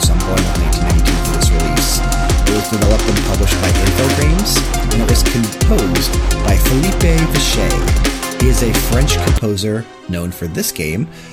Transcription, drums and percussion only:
0.03 kick, closed hi-hat, ride
0.20 snare, closed hi-hat, ride
0.38 snare, closed hi-hat, ride
0.46 snare, closed hi-hat
0.55 kick, snare, closed hi-hat, ride
0.73 closed hi-hat, ride
0.81 ride
0.90 kick, snare, closed hi-hat, ride
0.99 closed hi-hat
1.07 snare, closed hi-hat, ride
1.16 snare
1.25 snare, open hi-hat, ride
1.34 closed hi-hat
1.42 kick, closed hi-hat, ride
1.51 snare
1.60 snare, closed hi-hat, ride
1.77 snare, closed hi-hat, ride
1.86 closed hi-hat
1.95 closed hi-hat, ride
2.03 ride
2.12 closed hi-hat, ride
2.30 kick, snare, closed hi-hat, ride
2.38 closed hi-hat, ride
2.47 snare, closed hi-hat, ride
2.56 snare, ride
2.64 open hi-hat, ride
2.73 snare, closed hi-hat, ride
2.82 kick, snare, closed hi-hat, ride
2.91 snare, ride
2.99 snare, closed hi-hat, ride
3.08 snare, ride
3.17 snare, closed hi-hat, ride
3.26 snare, closed hi-hat, ride
3.34 kick, snare, closed hi-hat, ride
3.43 closed hi-hat
3.52 snare, closed hi-hat, ride
3.63 snare
3.69 kick, snare, closed hi-hat, ride
3.75 snare, closed hi-hat
3.87 snare, closed hi-hat, ride
3.95 snare
3.98 snare
4.04 snare, open hi-hat, ride
4.10 snare
4.13 snare, closed hi-hat, ride
4.17 snare, ride
4.21 kick, closed hi-hat, ride
4.30 snare
4.39 snare, closed hi-hat, ride
4.56 snare, closed hi-hat, ride
4.65 closed hi-hat
4.74 closed hi-hat, ride
4.83 ride
4.91 closed hi-hat, ride
5.09 kick, snare, closed hi-hat, ride
5.17 snare, closed hi-hat
5.26 snare, closed hi-hat, ride
5.35 ride
5.44 snare, open hi-hat, ride
5.52 closed hi-hat
5.61 kick, closed hi-hat, ride
5.78 snare, closed hi-hat, ride
5.96 snare, closed hi-hat, ride
6.05 snare, closed hi-hat
6.13 kick, snare, closed hi-hat, ride
6.31 closed hi-hat, ride
6.40 ride
6.48 kick, snare, closed hi-hat, ride
6.57 closed hi-hat
6.66 snare, closed hi-hat, ride
6.74 snare
6.83 snare, open hi-hat, ride
6.92 closed hi-hat
7.01 kick, closed hi-hat, ride
7.09 snare
7.18 snare, closed hi-hat, ride
7.35 snare, closed hi-hat, ride
7.44 closed hi-hat
7.53 snare, closed hi-hat, ride
7.70 closed hi-hat, ride
7.88 kick, snare, closed hi-hat, ride
7.96 snare, closed hi-hat
8.05 snare, closed hi-hat, ride
8.14 ride
8.23 snare, open hi-hat, ride
8.31 closed hi-hat
8.40 kick, closed hi-hat, ride
8.57 snare, closed hi-hat, ride
8.75 snare, closed hi-hat, ride
8.84 snare, closed hi-hat
8.92 kick, snare, closed hi-hat, ride
9.01 closed hi-hat
9.10 closed hi-hat, ride
9.19 ride
9.27 kick, snare, closed hi-hat, ride

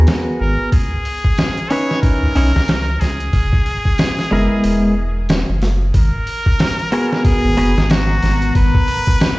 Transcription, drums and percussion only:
0.07 snare, open hi-hat
0.72 kick, open hi-hat
1.05 open hi-hat
1.25 kick
1.38 snare, open hi-hat
1.57 closed hi-hat
1.70 open hi-hat
1.91 snare
2.03 kick, open hi-hat
2.36 open hi-hat
2.56 snare
2.68 snare, open hi-hat
3.01 snare, open hi-hat
3.20 closed hi-hat
3.33 kick, open hi-hat
3.53 kick
3.66 open hi-hat
3.85 kick
3.98 snare, open hi-hat
4.19 snare
4.64 open hi-hat
5.29 snare, open hi-hat
5.62 snare, open hi-hat
5.94 kick, open hi-hat
6.27 open hi-hat
6.46 kick
6.59 snare, open hi-hat
6.79 closed hi-hat
6.92 open hi-hat
7.12 snare
7.25 kick, open hi-hat
7.57 open hi-hat
7.78 snare
7.90 snare, open hi-hat
8.22 snare, open hi-hat
8.42 closed hi-hat
8.55 kick, open hi-hat
8.75 kick
8.88 open hi-hat
9.07 kick
9.20 snare, open hi-hat

